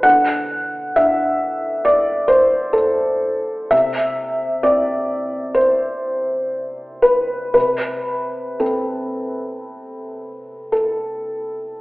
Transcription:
X:1
M:4/4
L:1/8
Q:1/4=62
K:Clyd
V:1 name="Felt piano"
f2 e2 d c A2 | e2 d2 c3 B | B2 A4 A2 |]
V:2 name="Felt piano" clef=bass
D,2 D6 | C,2 C6 | C,2 C6 |]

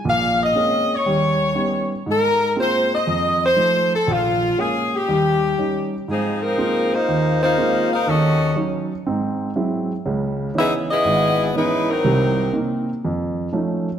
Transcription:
X:1
M:4/4
L:1/8
Q:"Swing" 1/4=120
K:Ab
V:1 name="Saxophone section"
f e2 d4 z | B2 c e2 c2 =A | F2 A G4 z | [F,CEA] [F,CEB]2 [B,EFc]2 [B,EFc]2 [EBcf] |
[D_G=Ae]2 z6 | z2 [_CEA_f] [C_FAe]3 [A,EF_c] [_G,=CEB]- | [_G,CEB]2 z6 |]
V:2 name="Grand piano"
[B,,,B,,]2 [A,B,CD] z [E,,G,]2 [G,=B,DE] z | A,,2 [A,B,CF] z F,,2 [F,=A,E] z | B,,,2 [A,B,D] z [E,,G,]2 [G,DE] z | A,,2 [A,B,CF] z E,,2 [A,B,CF] z |
[E,,E,]2 [_G,DE] z [A,,C]2 [G,A,C=E] z | [D,,D,]2 [_F,_CDE] z A,,,2 [F,CDE] z | [C,,C,]2 [B,CE] z F,,2 [F,=A,^CE] z |]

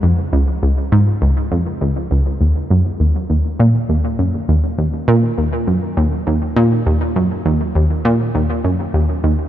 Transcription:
X:1
M:4/4
L:1/8
Q:1/4=101
K:Ebm
V:1 name="Synth arpeggio sound" clef=bass
F,, D,, D,, A,, D,, F,, D,, D,, | E,, G,, E,, E,, B,, E,, G,, E,, | E,, B,, E,, G,, E,, E,, B,, E,, | G,, E,, E,, B,, E,, G,, E,, E,, |]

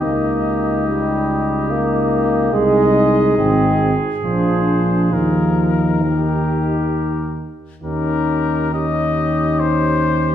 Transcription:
X:1
M:3/4
L:1/8
Q:1/4=70
K:Eb
V:1 name="Trumpet"
e6 | e3 z c2 | B4- B z | B2 e2 c2 |]
V:2 name="Flugelhorn"
G6 | A6- | A z G3 z | G2 G4 |]
V:3 name="French horn"
E6 | E3 z D2 | E4- E z | E2 E4 |]
V:4 name="Trombone"
B,2 G,2 B,2 | A,2 C z F,2 | F,2 E,3 z | _D2 D4 |]
V:5 name="Tuba" clef=bass
_D,,6 | C,,2 A,,, z B,,,2 | E,,4- E,, z | E,,6 |]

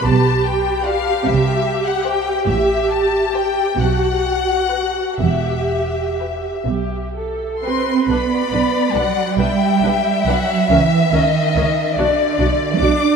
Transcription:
X:1
M:6/8
L:1/16
Q:3/8=46
K:Em
V:1 name="Violin section"
a2 g2 =f2 e3 ^f g2 | e2 a2 g2 f6 | e6 z4 c'2 | [K:Bm] b4 f2 g4 f2 |
e2 ^d4 =d4 d'2 |]
V:2 name="Violin section"
z4 [=Fd]2 z4 [Gc]2 | z4 [Gc]2 z4 [FB]2 | z4 [GB]2 z4 [GB]2 | [K:Bm] d6 e6- |
e6 d6 |]
V:3 name="Viola section"
G12- | G6 F6 | G6 G2 A2 B2 | [K:Bm] [DB]2 [DB]2 [DB]2 [DB]2 [DB]2 [DB]2 |
[C^A]2 [CA]2 [CA]2 [DF]2 [DF]2 [DF]2 |]
V:4 name="Cello section" clef=bass
B,,6 C,6 | A,,6 B,,6 | E,,6 B,,4 C2 | [K:Bm] B,4 F,2 G,4 F,2 |
E,2 ^D,4 =D,4 D2 |]
V:5 name="Double bass section" clef=bass
B,,,6 C,,6 | A,,,6 B,,,6 | E,,,6 B,,,6 | [K:Bm] B,,,2 B,,,2 B,,,2 B,,,2 B,,,2 B,,,2 |
C,,2 C,,2 C,,2 B,,,2 B,,,2 B,,,2 |]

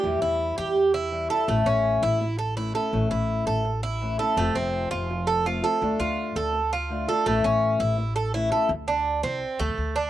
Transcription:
X:1
M:4/4
L:1/16
Q:1/4=166
K:Aphr
V:1 name="Cuban tres"
G2 E4 G4 E4 A2 | A,2 ^C4 E4 A2 E2 A2- | A2 E4 A4 E4 A2 | A,2 C4 F4 A2 F2 A2- |
A2 F4 A4 F4 A2 | A,2 ^C4 E4 A2 E2 A2 | [K:Cmix] z2 D4 C4 A,4 D2 |]
V:2 name="Steel-string acoustic guitar"
[E,G,E]8 z4 [E,G,E]2 [G,E]2 | [E,A,^CE]8 z4 [E,A,CE]2 [A,CE]2 | [E,A,^CE]8 z4 [E,A,CE]2 [A,CE]2 | [C,F,A,CF]8 z4 [F,A,CF]2 [F,A,CF]2 |
[D,A,DF]8 z4 [D,A,DF]2 [A,DF]2 | [E,A,^CE]8 z4 [E,A,CE]2 [A,CE]2 | [K:Cmix] z16 |]
V:3 name="Upright bass" clef=bass
E,,2 E,,4 E,,8 z2 | A,,,2 A,,,4 A,,,8 z2 | A,,,2 A,,,4 A,,,8 z2 | F,,,2 F,,,4 F,,,8 z2 |
D,,2 D,,4 D,,8 z2 | A,,,2 A,,,4 A,,,8 z2 | [K:Cmix] D,,6 C,,2 z2 D,, D, D,,4 |]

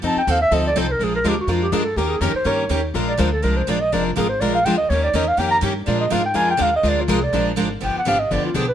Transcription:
X:1
M:4/4
L:1/16
Q:"Swing" 1/4=246
K:Bbmix
V:1 name="Clarinet"
=a2 g2 f2 =e2 _e2 d2 c2 B2 | A2 B2 G2 _G2 F2 =G2 A2 =A2 | G2 A2 B2 c2 _d6- d z | z2 d2 c2 =A2 B2 c2 d2 e2 |
d2 F2 A2 c2 d2 f2 g2 e2 | _d2 =d2 e2 f2 g2 b2 z4 | d2 e2 f2 g2 a2 g2 f2 e2 | d2 F2 A2 d4 z6 |
g2 _g2 f2 e2 d2 F2 A2 =B2 |]
V:2 name="Steel-string acoustic guitar"
[F,CE=A]2 z2 [F,CEA]2 z2 [F,CEA]2 z2 [F,CEA]2 z2 | [F,A,DFB]2 z2 [F,A,DFB]2 z2 [F,A,DFB]2 z2 [F,A,DFB]2 z2 | [E,B,_DGB]2 z2 [E,B,DGB]2 z2 [E,B,DGB]2 z2 [E,B,DGB]2 z2 | [F,A,DFB]2 z2 [F,A,DFB]2 z2 [F,A,DFB]2 z2 [F,A,DFB]2 z2 |
[F,A,DFB]2 z2 [F,A,DFB]2 z2 [F,A,DFB]2 z2 [F,A,DFB]2 z2 | [E,B,_DGB]2 z2 [E,B,DGB]2 z2 [E,B,DGB]2 z2 [E,B,DGB]2 z2 | [F,A,DFB]2 z2 [F,A,DFB]2 z2 [F,A,DFB]2 z2 [F,A,DFB]2 z2 | [F,A,DFB]2 z2 [F,A,DFB]2 z2 [F,A,DFB]2 z2 [F,A,DFB]2 z2 |
[D,F,=B,DG]2 z2 [D,F,B,DG]2 z2 [D,F,B,DG]2 z2 [D,F,B,DG]2 z2 |]
V:3 name="Steel-string acoustic guitar"
[F,CE=A]2 z2 [F,CEA]2 z2 [F,CEA]2 z2 [F,CEA]2 z2 | [F,A,DFB]2 z2 [F,A,DFB]2 z2 [F,A,DFB]2 z2 [F,A,DFB]2 z2 | [E,B,_DGB]2 z2 [E,B,DGB]2 z2 [E,B,DGB]2 z2 [E,B,DGB]2 z2 | [F,A,DFB]2 z2 [F,A,DFB]2 z2 [F,A,DFB]2 z2 [F,A,DFB]2 z2 |
[F,A,DFB]2 z2 [F,A,DFB]2 z2 [F,A,DFB]2 z2 [F,A,DFB]2 z2 | [E,B,_DGB]2 z2 [E,B,DGB]2 z2 [E,B,DGB]2 z2 [E,B,DGB]2 z2 | [F,A,DFB]2 z2 [F,A,DFB]2 z2 [F,A,DFB]2 z2 [F,A,DFB]2 z2 | [F,A,DFB]2 z2 [F,A,DFB]2 z2 [F,A,DFB]2 z2 [F,A,DFB]2 z2 |
[D,F,=B,DG]2 z2 [D,F,B,DG]2 z2 [D,F,B,DG]2 z2 [D,F,B,DG]2 z2 |]
V:4 name="Upright bass" clef=bass
F,,2 z2 E,,4 D,,4 C,,4 | B,,,4 D,,4 F,,4 G,,4 | E,,4 F,,2 z2 G,,4 E,,4 | B,,,4 D,,4 C,,4 B,,,4 |
F,,,4 A,,,4 B,,,4 D,,4 | E,,4 =E,,4 F,,4 G,,4 | B,,4 A,,4 F,,4 E,,4 | D,,4 C,,4 B,,,4 A,,,4 |
G,,,2 z2 A,,,4 G,,,2 z2 =B,,,4 |]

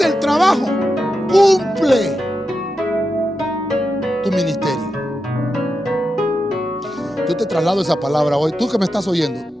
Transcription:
X:1
M:6/8
L:1/16
Q:3/8=65
K:Bmix
V:1 name="Lute"
C2 B,2 C2 D6 | [K:B] C2 B,2 F2 E4 D2 | C2 B,2 C2 D6 | C2 B,2 G2 F4 C2 |
B,8- B,2 z2 |]
V:2 name="Lute" clef=bass
^A,3 G, F, E, D, E, F, G, =A, B, | [K:B] G,2 F,2 E,2 G,6 | A,2 F,2 E,2 D,2 C,2 B,,2 | E,2 D,2 E,2 F,2 G,2 A,2 |
z2 D,2 E,2 F,2 G,2 A,2 |]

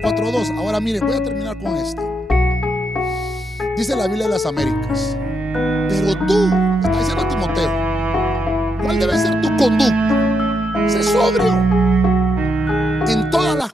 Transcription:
X:1
M:7/8
L:1/8
Q:1/4=93
K:Bmix
V:1 name="Crotales"
[b'd''e'']2 z4 z | c''4 a'3- | a' z2 f'4- | f' z6 |
g'4 e'3- | e' z3 f'3 |]
V:2 name="Felt piano"
E D2 C2 E G | F G F2 G F A | D C2 B,2 D F | E F E2 F E G |
E D2 C2 E G | F G F2 G F A |]
V:3 name="Cello" clef=bass
z6 z | z6 z | B,,2 D,3 F,2 | E,6 G, |
A,4- A, G,2 | F,3 D,3 D, |]
V:4 name="Upright bass" clef=bass
A,,,6- A,,, | B,,,6- B,,, | G,,,6- G,,, | F,,,6- F,,, |
A,,,6- A,,, | B,,,6- B,,, |]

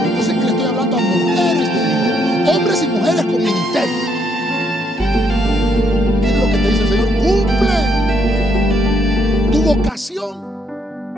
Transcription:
X:1
M:4/4
L:1/16
Q:1/4=97
K:F
V:1 name="Violin"
f4 z2 b2 a2 g6 | f4 z2 c'2 b2 a6 | g2 f4 z2 e2 d4 z2 | g4 e4 d6 z2 |]
V:2 name="Felt piano"
F, A, C F C A, F, F, C F C A, F, A, C F, | z16 | G, A, B, D B, A, G, G, B, D B, A, G, A, B, G, | G, A, B, D B, A, G, G, B, D B, A, G, A, B, G, |]
V:3 name="Sub bass" clef=bass
z16 | z16 | G,,,16- | G,,,16 |]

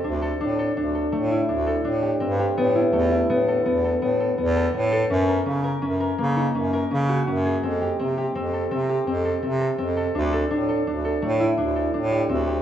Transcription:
X:1
M:7/4
L:1/8
Q:1/4=166
K:Ddor
V:1 name="Harp"
D A D A D A A, E D A D G C G | B, E A, E B, A B, A B, A B, A B, A | _D _B D B D B _B, _E D B D _G D _A | C G C G C A C G C A C A C A |
D A D A D A A, E D A D G C G |]
V:2 name="Bass clarinet" clef=bass
D,,2 A,,2 D,,2 A,,2 D,,2 A,,2 G,,2 | A,,2 E,,2 A,,2 E,,2 A,,2 E,,2 A,,2 | _G,,2 _D,2 G,,2 D,2 G,,2 D,2 G,,2 | F,,2 C,2 F,,2 C,2 F,,2 C,2 F,,2 |
D,,2 A,,2 D,,2 A,,2 D,,2 A,,2 D,,2 |]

